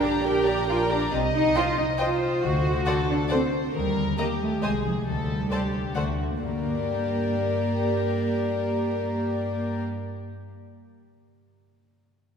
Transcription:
Already playing: A#1 A#2 D4 G4 A#4 D5
0.03 A#3 G4 D5 A#5
0.24 D4 G4 A#4 G5
0.45 G4 D5 A#5
0.68 D4 F4 A#4 D5 G5
0.90 D4 G4 D5 A#5
1.12 C2 C3 C4 D#5
1.34 G3 D#4
1.56 D#4 F4 C5 D#5 G5
1.78 D#4 C5
1.98 F4 C5 D#5 G5
2.21 C5
2.43 D2 D3 F#4
2.66 A3
2.86 D4 A4 C5 D5 F#5
3.10 D4 C5
3.30 C4 A4 C5 D5 F#5
3.53 C5
3.75 D#2 D#3 G3 A#4
3.98 A#3
4.18 A#3 G4 A#4 D#5 A#5
4.41 A3 D#5
4.63 C2 C3 G#3 G#4 C5 D#5 G#5
4.84 F3 D#4 G#4
5.07 D2 D3 G3 A4
5.30 A3
5.51 D4 G4 A4 C5 D5 A5
5.74 C5
5.95 D2 D3 A3 F#4 A4 C5 D5 F#5
6.19 D4 F#4
6.40 G2 A#3 G4 A#4 D5
6.48 G3
6.55 A#3
6.62 D4
6.69 G4
6.76 D5

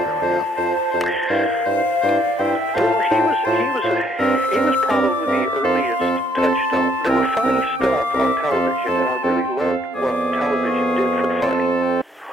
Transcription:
Already playing: D5 A5
0.21 F2 F4 C5
0.56 F2 F4 C5
0.91 F2 F4 C5
1.28 G2 E4 A#4 C5 F5
1.65 G2 E4 C5
2.01 G2 E4 C5 D5
2.38 G2 E4 C5 E5 G5
2.74 A2 F4 C5 F5 A5
3.09 A2 F4 C5 G5
3.44 A2 F4 C5 A5 C6
3.82 A2 F4 C5 F5
4.18 G2 C4 A#4 C5 E6
4.54 G2 C4 A#4
4.89 G2 C4 A#4 D5 D6
5.26 G2 C4 A#4 E5
5.63 F2 C4 A4 F5 C6
5.99 F2 C4 A4
6.36 F2 C4 A4 A5
6.71 F2 C4 A4
7.06 C2 C4 A#4 G5 E6
7.43 C2 C4 A#4
7.79 C2 C4 A#4 F5 D6
8.14 C2 C4 A#4 E5
8.51 F2 C4 A4 F5 C6
8.87 F2 C4 A4 A5
9.23 F2 C4 A4 G5
9.60 F2 C4 A4 F5
9.95 F2 B3 G#4 D5 D6
10.32 E5
10.66 F5 C#6
11.41 C4 A4 A5 C6
11.83 G5

